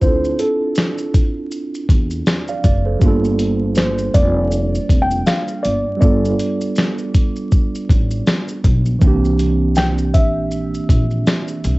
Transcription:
0.00 upright bass D2, tine electric piano C4 D4 F4, felt piano C5, kick, shaker
0.05 tine electric piano E4 A4
0.25 shaker
0.39 felt piano A4, closed hi-hat, shaker
0.75 finger snap, snare, shaker
0.98 shaker
1.14 kick, closed hi-hat, shaker
1.51 shaker
1.75 shaker
1.89 upright bass E2, kick, closed hi-hat, shaker
2.11 shaker
2.26 finger snap, snare, shaker
2.48 tine electric piano D5 F5, shaker
2.64 upright bass F#1, tine electric piano D5, kick, closed hi-hat, shaker
2.86 tine electric piano A4 C5
2.99 upright bass G1, tine electric piano G3 A#3, kick, shaker
3.03 tine electric piano D4 F4
3.07 tine electric piano A4
3.24 shaker
3.39 closed hi-hat, shaker
3.75 felt piano C5, finger snap, snare, shaker
3.98 shaker
4.14 upright bass F1, felt piano D5, kick, closed hi-hat, shaker
4.51 shaker
4.75 shaker
4.89 upright bass F1, kick, closed hi-hat, shaker
5.02 felt piano G5
5.11 shaker
5.27 felt piano F5, finger snap, snare, shaker
5.48 shaker
5.63 upright bass G1, felt piano D5, closed hi-hat, shaker
5.97 tine electric piano G3 B3, felt piano D5
6.01 upright bass G1, tine electric piano D4 F4 A4, kick, shaker
6.25 shaker
6.39 closed hi-hat, shaker
6.61 shaker
6.76 finger snap, snare, shaker
6.98 shaker
7.15 kick, closed hi-hat, shaker
7.36 shaker
7.52 kick, shaker
7.75 shaker
7.89 upright bass A1, kick, closed hi-hat, shaker
8.11 shaker
8.27 finger snap, snare, shaker
8.48 shaker
8.64 upright bass B1, kick, closed hi-hat, shaker
8.86 shaker
8.99 upright bass C2, tine electric piano E3 A#3, kick, shaker
9.03 tine electric piano C4 D4
9.07 tine electric piano G4
9.25 shaker
9.39 closed hi-hat, shaker
9.75 felt piano G5, finger snap, snare, shaker
9.98 shaker
10.14 upright bass A#1, felt piano E5, kick, closed hi-hat, shaker
10.51 shaker
10.75 shaker
10.89 upright bass A#1, kick, closed hi-hat, shaker
11.11 shaker
11.27 finger snap, snare, shaker
11.48 shaker
11.64 upright bass C2, closed hi-hat, shaker

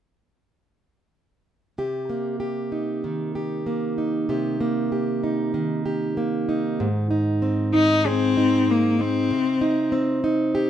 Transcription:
1.78 steel-string acoustic guitar C3 G4
2.10 steel-string acoustic guitar A#3
2.40 steel-string acoustic guitar G4
2.72 steel-string acoustic guitar D#4
3.04 steel-string acoustic guitar D#3
3.35 steel-string acoustic guitar G4
3.66 steel-string acoustic guitar A#3
3.98 steel-string acoustic guitar D#4
4.29 steel-string acoustic guitar C3 G4
4.61 steel-string acoustic guitar A#3
4.92 steel-string acoustic guitar G4
5.24 steel-string acoustic guitar D#4
5.54 steel-string acoustic guitar D#3
5.86 steel-string acoustic guitar G4
6.17 steel-string acoustic guitar A#3
6.49 steel-string acoustic guitar D#4
6.80 steel-string acoustic guitar G#2
7.11 steel-string acoustic guitar D#4
7.42 steel-string acoustic guitar C4
7.74 steel-string acoustic guitar D#4, cello D#4
8.05 cello C4, steel-string acoustic guitar G#4
8.37 steel-string acoustic guitar D#4
8.68 cello A#3, steel-string acoustic guitar C4
8.99 cello C4, steel-string acoustic guitar D#4
9.31 steel-string acoustic guitar C3
9.61 steel-string acoustic guitar D#4
9.92 steel-string acoustic guitar C4
10.24 steel-string acoustic guitar D#4
10.55 steel-string acoustic guitar G4

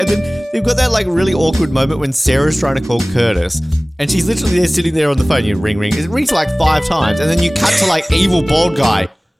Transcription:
Already playing: tine electric piano G#3 B3 D4 G4, lead electric guitar D5
0.07 fingered electric bass E1, snare, closed hi-hat, tambourine
0.44 closed hi-hat
0.62 fingered electric bass B1
0.80 kick, closed hi-hat
1.16 fingered electric bass E1, tine electric piano G#3 B3 D4 G4, closed hi-hat
1.53 kick, snare, closed hi-hat, tambourine
1.72 fingered electric bass A1
1.90 closed hi-hat
2.26 fingered electric bass B1, tine electric piano A3 D4 D#4 F#4, kick, closed hi-hat
2.63 closed hi-hat
2.83 snare
2.99 fingered electric bass F#2, snare, closed hi-hat, tambourine
3.35 kick, closed hi-hat
3.54 fingered electric bass D#2
3.72 kick, closed hi-hat
4.08 fingered electric bass B1, tine electric piano A3 D4 D#4 F#4, closed hi-hat
4.45 kick, snare, closed hi-hat, tambourine
4.63 fingered electric bass D#2
4.81 closed hi-hat
5.17 fingered electric bass E2, tine electric piano G#3 B3 D4 G4, kick, closed hi-hat
5.54 closed hi-hat
5.91 fingered electric bass E2, snare, closed hi-hat, tambourine
6.27 lead electric guitar D5, closed hi-hat
6.46 fingered electric bass B1
6.64 lead electric guitar B4, kick, closed hi-hat
7.00 fingered electric bass E2, tine electric piano G#3 B3 D4 G#4, lead electric guitar D5, closed hi-hat
7.37 kick, snare, closed hi-hat, tambourine
7.55 fingered electric bass G#2
7.73 closed hi-hat
8.10 fingered electric bass A1, tine electric piano G3 C4 C#4 E4, lead electric guitar A4, kick, closed hi-hat
8.46 lead electric guitar A4, closed hi-hat
8.83 fingered electric bass E2, snare, closed hi-hat, tambourine

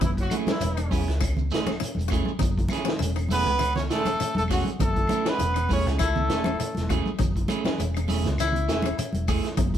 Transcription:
0.01 fingered electric bass F#1, guzheng D#4, trumpet E4, kick, closed hi-hat, low conga, shekere
0.06 tenor saxophone E3
0.17 tenor saxophone F#3, trumpet F#4, kick, closed hi-hat, shekere
0.30 clean electric guitar A3 C#4 E4 G#4, closed hi-hat, high conga, claves, shekere
0.47 tenor saxophone E3, guzheng C#4, trumpet E4, snare, high conga, shekere
0.60 fingered electric bass E1, guzheng E4, closed hi-hat, high conga, shekere
0.77 guzheng D#4, closed hi-hat, claves, shekere
0.91 clean electric guitar C#4 E4 G#4, kick, open hi-hat, high conga, shekere
1.08 fingered electric bass C#2, snare, closed hi-hat, shekere
1.20 guzheng E4, kick, closed hi-hat, claves, shekere
1.37 low conga, shekere
1.51 fingered electric bass E1, clean electric guitar A3 C#4 E4 G#4, snare, closed hi-hat, shekere
1.67 guzheng C#4, snare, high conga, claves, shekere
1.80 guzheng E4, muted fingered electric bass stroke, closed hi-hat, shekere
1.95 fingered electric bass E1, high conga, shekere
2.01 closed hi-hat
2.08 clean electric guitar A3 C#4 E4 G#4, guzheng F#4, kick, claves, shekere
2.14 closed hi-hat
2.25 high conga, shekere
2.39 fingered electric bass F#1, guzheng D#4, kick, closed hi-hat, low conga, shekere
2.58 kick, closed hi-hat, shekere
2.68 clean electric guitar C#4 E4 G#4, muted clean electric guitar stroke, high conga, claves, shekere
2.73 snare, closed hi-hat
2.85 guzheng C#4, snare, shekere
2.99 fingered electric bass E1, guzheng E4, closed hi-hat, high conga, shekere
3.16 guzheng D#4, closed hi-hat, claves, shekere
3.29 clean electric guitar A3 C#4 E4 G#4, tenor saxophone B3, open hi-hat, high conga, shekere
3.33 trumpet B4
3.46 fingered electric bass C#2, closed hi-hat, low conga, shekere
3.59 guzheng E4, closed hi-hat, claves, shekere
3.76 tenor saxophone C#4, trumpet C#5, snare, closed hi-hat, low conga, shekere
3.90 fingered electric bass E1, clean electric guitar A3 C#4 E4 G#4, tenor saxophone A3, trumpet A4, snare, closed hi-hat, shekere
4.05 guzheng C#4, closed hi-hat, high conga, claves, shekere
4.20 guzheng E4, muted fingered electric bass stroke, closed hi-hat, shekere
4.35 fingered electric bass E1, tenor saxophone A3, trumpet A4, closed hi-hat, high conga, shekere
4.48 tenor saxophone F#3, clean electric guitar A3 C#4 G#4, guzheng F#4, trumpet F#4, muted clean electric guitar stroke, kick, open hi-hat, claves
4.52 shekere
4.65 closed hi-hat, high conga
4.69 shekere
4.79 fingered electric bass F#1, tenor saxophone A3, guzheng D#4, trumpet A4, kick, closed hi-hat, low conga, shekere
4.96 kick, closed hi-hat, shekere
5.08 clean electric guitar A3 C#4 E4, closed hi-hat, high conga, claves
5.12 shekere
5.25 tenor saxophone B3, guzheng C#4, clean electric guitar C#4 E4 G#4, snare, shekere
5.29 trumpet B4
5.39 fingered electric bass E1, guzheng E4, closed hi-hat, high conga, shekere
5.54 guzheng D#4, closed hi-hat, claves, shekere
5.69 clean electric guitar A3 C#4 E4 G#4, tenor saxophone C#4, kick, open hi-hat, high conga, shekere
5.73 trumpet C#5
5.86 fingered electric bass C#2, clean electric guitar C#4 E4 G#4, snare, closed hi-hat, shekere
5.99 guzheng E4, kick, closed hi-hat, claves, shekere
6.04 tenor saxophone A3, trumpet A4
6.16 low conga, shekere
6.30 fingered electric bass E1, clean electric guitar A3 C#4 E4 G#4, snare, closed hi-hat, shekere
6.44 guzheng C#4, high conga, claves, shekere
6.60 guzheng E4, muted fingered electric bass stroke, closed hi-hat, shekere
6.75 fingered electric bass E1, snare, closed hi-hat, high conga, shekere
6.89 clean electric guitar A3 C#4 E4 G#4, guzheng F#4, kick, closed hi-hat, claves, shekere
7.06 muted fingered electric bass stroke, high conga, shekere
7.19 fingered electric bass F#1, guzheng D#4, kick, closed hi-hat, low conga, shekere
7.36 kick, closed hi-hat, shekere
7.48 clean electric guitar A3 C#4 E4 G#4, closed hi-hat, high conga, claves, shekere
7.65 guzheng C#4, clean electric guitar C#4 E4 G#4, snare, high conga, shekere
7.78 fingered electric bass E1, guzheng E4, closed hi-hat, high conga, shekere
7.94 guzheng D#4, closed hi-hat, claves, shekere
8.08 clean electric guitar A3 C#4 E4 G#4, open hi-hat, high conga, shekere
8.24 fingered electric bass C#2, snare, closed hi-hat, low conga, shekere
8.38 guzheng E4, snare, closed hi-hat, claves, shekere
8.53 closed hi-hat, low conga, shekere
8.68 fingered electric bass E1, clean electric guitar A3 C#4 E4 G#4, snare, closed hi-hat, shekere
8.82 guzheng C#4, closed hi-hat, high conga, claves, shekere
8.98 guzheng E4, muted fingered electric bass stroke, closed hi-hat, shekere
9.13 fingered electric bass E1, closed hi-hat, high conga, shekere
9.28 clean electric guitar A3 E4 G#4, guzheng G#4, muted clean electric guitar stroke, kick, open hi-hat, claves, shekere
9.44 muted fingered electric bass stroke, snare, closed hi-hat, shekere
9.57 fingered electric bass F#1, guzheng D#4, kick, closed hi-hat, low conga, shekere
9.74 kick, closed hi-hat

